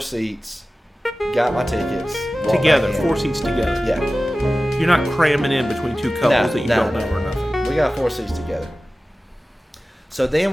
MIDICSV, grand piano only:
0, 0, Header, 1, 2, 480
1, 0, Start_track
1, 0, Tempo, 324324
1, 734, Time_signature, 3, 2, 24, 8
1, 15485, End_track
2, 0, Start_track
2, 0, Title_t, "Grand piano"
2, 0, Program_c, 0, 0
2, 2188, Note_on_c, 0, 53, 47
2, 2200, Note_on_c, 0, 63, 46
2, 2202, Note_on_c, 0, 58, 43
2, 2208, Note_on_c, 0, 68, 46
2, 2219, Note_on_c, 0, 72, 56
2, 2648, Note_off_c, 0, 53, 0
2, 2654, Note_off_c, 0, 63, 0
2, 2655, Note_off_c, 0, 58, 0
2, 2656, Note_on_c, 0, 55, 53
2, 2658, Note_off_c, 0, 68, 0
2, 2662, Note_on_c, 0, 60, 52
2, 2663, Note_on_c, 0, 65, 48
2, 2664, Note_off_c, 0, 72, 0
2, 2676, Note_on_c, 0, 73, 56
2, 2677, Note_on_c, 0, 70, 46
2, 2937, Note_off_c, 0, 55, 0
2, 2940, Note_off_c, 0, 60, 0
2, 2940, Note_off_c, 0, 65, 0
2, 2947, Note_off_c, 0, 73, 0
2, 2948, Note_off_c, 0, 70, 0
2, 3609, Note_on_c, 0, 53, 49
2, 3625, Note_on_c, 0, 58, 52
2, 3630, Note_on_c, 0, 63, 52
2, 3639, Note_on_c, 0, 72, 57
2, 3646, Note_on_c, 0, 68, 46
2, 3896, Note_off_c, 0, 53, 0
2, 3904, Note_off_c, 0, 58, 0
2, 3907, Note_off_c, 0, 63, 0
2, 3911, Note_off_c, 0, 72, 0
2, 3915, Note_off_c, 0, 68, 0
2, 4416, Note_on_c, 0, 51, 65
2, 4418, Note_on_c, 0, 56, 60
2, 4430, Note_on_c, 0, 61, 56
2, 4437, Note_on_c, 0, 70, 62
2, 4438, Note_on_c, 0, 67, 55
2, 5036, Note_off_c, 0, 51, 0
2, 5037, Note_off_c, 0, 56, 0
2, 5043, Note_off_c, 0, 61, 0
2, 5047, Note_off_c, 0, 67, 0
2, 5047, Note_off_c, 0, 70, 0
2, 5069, Note_on_c, 0, 55, 53
2, 5074, Note_on_c, 0, 60, 52
2, 5081, Note_on_c, 0, 65, 48
2, 5088, Note_on_c, 0, 70, 51
2, 5089, Note_on_c, 0, 73, 58
2, 5349, Note_off_c, 0, 55, 0
2, 5351, Note_off_c, 0, 60, 0
2, 5355, Note_off_c, 0, 65, 0
2, 5358, Note_off_c, 0, 70, 0
2, 5359, Note_off_c, 0, 73, 0
2, 5857, Note_on_c, 0, 55, 62
2, 5874, Note_on_c, 0, 48, 55
2, 5877, Note_on_c, 0, 65, 58
2, 5882, Note_on_c, 0, 70, 52
2, 5897, Note_on_c, 0, 73, 71
2, 6479, Note_off_c, 0, 55, 0
2, 6487, Note_off_c, 0, 48, 0
2, 6489, Note_off_c, 0, 65, 0
2, 6491, Note_off_c, 0, 70, 0
2, 6499, Note_off_c, 0, 73, 0
2, 6543, Note_on_c, 0, 56, 65
2, 6555, Note_on_c, 0, 61, 57
2, 6562, Note_on_c, 0, 67, 56
2, 6564, Note_on_c, 0, 72, 60
2, 6579, Note_on_c, 0, 75, 70
2, 6808, Note_off_c, 0, 56, 0
2, 6814, Note_off_c, 0, 61, 0
2, 6818, Note_off_c, 0, 67, 0
2, 6819, Note_off_c, 0, 72, 0
2, 6826, Note_off_c, 0, 75, 0
2, 7330, Note_on_c, 0, 55, 58
2, 7348, Note_on_c, 0, 60, 64
2, 7352, Note_on_c, 0, 65, 62
2, 7355, Note_on_c, 0, 70, 59
2, 7367, Note_on_c, 0, 73, 70
2, 7472, Note_off_c, 0, 55, 0
2, 7481, Note_off_c, 0, 60, 0
2, 7484, Note_off_c, 0, 65, 0
2, 7485, Note_off_c, 0, 70, 0
2, 7491, Note_off_c, 0, 73, 0
2, 7980, Note_on_c, 0, 51, 50
2, 7987, Note_on_c, 0, 56, 52
2, 7988, Note_on_c, 0, 61, 50
2, 8003, Note_on_c, 0, 54, 47
2, 8012, Note_on_c, 0, 70, 57
2, 9305, Note_off_c, 0, 51, 0
2, 9308, Note_off_c, 0, 56, 0
2, 9309, Note_off_c, 0, 61, 0
2, 9316, Note_off_c, 0, 54, 0
2, 9321, Note_off_c, 0, 70, 0
2, 9418, Note_on_c, 0, 52, 49
2, 9424, Note_on_c, 0, 62, 44
2, 9425, Note_on_c, 0, 57, 44
2, 9434, Note_on_c, 0, 67, 46
2, 9438, Note_on_c, 0, 71, 46
2, 9684, Note_off_c, 0, 52, 0
2, 9687, Note_off_c, 0, 62, 0
2, 9688, Note_off_c, 0, 57, 0
2, 9692, Note_off_c, 0, 67, 0
2, 9694, Note_off_c, 0, 71, 0
2, 9710, Note_on_c, 0, 51, 50
2, 9710, Note_on_c, 0, 56, 43
2, 9720, Note_on_c, 0, 61, 39
2, 9729, Note_on_c, 0, 66, 43
2, 9741, Note_on_c, 0, 70, 57
2, 10732, Note_off_c, 0, 56, 0
2, 10733, Note_off_c, 0, 51, 0
2, 10737, Note_off_c, 0, 61, 0
2, 10742, Note_off_c, 0, 66, 0
2, 10748, Note_off_c, 0, 70, 0
2, 12264, Note_on_c, 0, 51, 53
2, 12277, Note_on_c, 0, 56, 52
2, 12277, Note_on_c, 0, 61, 48
2, 12288, Note_on_c, 0, 70, 56
2, 12290, Note_on_c, 0, 54, 57
2, 12726, Note_off_c, 0, 51, 0
2, 12733, Note_off_c, 0, 56, 0
2, 12733, Note_off_c, 0, 61, 0
2, 12738, Note_off_c, 0, 70, 0
2, 12739, Note_off_c, 0, 54, 0
2, 12742, Note_on_c, 0, 53, 46
2, 12745, Note_on_c, 0, 58, 48
2, 12754, Note_on_c, 0, 63, 40
2, 12758, Note_on_c, 0, 68, 47
2, 12767, Note_on_c, 0, 72, 53
2, 13020, Note_off_c, 0, 53, 0
2, 13022, Note_off_c, 0, 58, 0
2, 13026, Note_off_c, 0, 63, 0
2, 13028, Note_off_c, 0, 68, 0
2, 13032, Note_off_c, 0, 72, 0
2, 15485, End_track
0, 0, End_of_file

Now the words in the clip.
seats, got my tickets together, four seats together. Yeah, You're not cramming in between two couples No, that you no, don't no, know no, or no. nothing. We got four seats together. So then